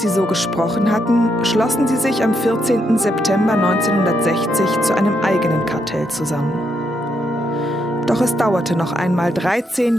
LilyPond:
<<
  \new Staff \with { instrumentName = "Cornet" } { \time 3/4 \key bes \major \tempo 4 = 118 d''4 d''4 bes'4 | a'4 g'4 f'8 r8 | g'4 ees''4 d''4 | c''4 c''4. r8 |
bes'2.~ | bes'2. | }
  \new Staff \with { instrumentName = "Trumpet" } { \time 3/4 \key bes \major f'4 f'4 f'4 | f'2 f'4 | g'4 g'2 | f'4 f'4. r8 |
f'2.~ | f'2. | }
  \new Staff \with { instrumentName = "French horn" } { \time 3/4 \key bes \major bes4 bes4 bes4 | c'2 c'4 | bes4 bes2 | a4 a4. r8 |
bes2.~ | bes2. | }
  \new Staff \with { instrumentName = "Trombone" } { \clef bass \time 3/4 \key bes \major f4 f4 f4 | ees2 ees4 | ees4 ees2 | ees4 ees4. r8 |
d2.~ | d2. | }
  \new Staff \with { instrumentName = "Tuba" } { \clef bass \time 3/4 \key bes \major bes,,2.~ | bes,,2. | bes,,2.~ | bes,,2~ bes,,8 r8 |
bes,,2.~ | bes,,2. | }
>>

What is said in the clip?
sie so gesprochen hatten, schlossen sie sich am 14. September 1960 zu einem eigenen Kartell zusammen. Doch es dauerte noch einmal 13